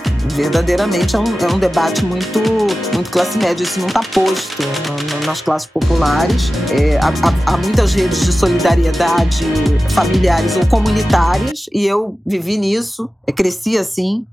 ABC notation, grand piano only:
X:1
M:4/4
L:1/16
Q:"Swing 16ths" 1/4=125
K:Ebdor
V:1 name="Grand piano"
z3 [G,DEFB] z2 [G,DEFB] [G,DEFB]4 [G,DEFB] z2 [A,CEGA]2- | [A,CEGA]3 [A,CEGB] z2 [A,CEGc] [A,CEGB] z2 [A,CEGe]2 [A,CEGB] [A,CEGc] z2 | z3 [A,DEFc] z2 [A,DEFc] [A,EFc]4 [A,DEFc] z4 | [G,DEFB]3 [G,DEFB] z2 [G,DEFc] [G,DEFB] z2 [G,DEFd]2 [G,DEFB] [G,DEFc] z2 |
z3 [G,DEFB] z2 [G,DEFB] [G,DEFB]4 [G,DEFB] z2 [A,CEGA]2- | [A,CEGA]3 [A,CEGB] z2 [A,CEGc] [A,CEGB] z2 [A,CEGe]2 [A,CEGB] [A,CEGc] z2 |]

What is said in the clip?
Verdadeiramente é um, é um debate muito, muito classe média. Isso não está posto na- na- nas classes populares. É, há, há- muitas redes de solidariedade familiares ou comunitárias, e eu vivi nisso, eu cresci assim,